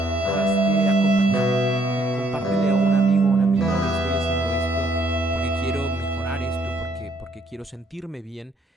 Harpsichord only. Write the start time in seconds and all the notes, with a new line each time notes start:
Already playing: E2 B3 E4 G4
0.28 G2
1.34 B2
2.45 G2
3.61 E3
3.68 B3
3.75 E4
3.82 G4
3.89 E5